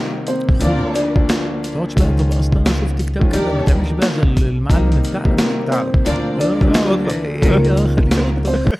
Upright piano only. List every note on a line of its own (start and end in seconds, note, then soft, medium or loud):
0.00 0.23 A#3 medium
0.00 0.23 A#4 loud
0.28 0.92 C4 medium
0.28 0.92 C5 medium
0.95 1.26 D4 medium
0.95 1.25 D5 medium
4.70 5.68 A#3 medium
4.70 5.68 A#4 medium
5.71 6.36 C4 medium
5.71 6.36 C5 medium
6.40 6.71 D4 medium
6.40 6.71 D5 medium
7.43 8.41 A#3 medium
7.43 8.41 A#4 loud
8.47 8.71 C4 medium
8.47 8.71 C5 medium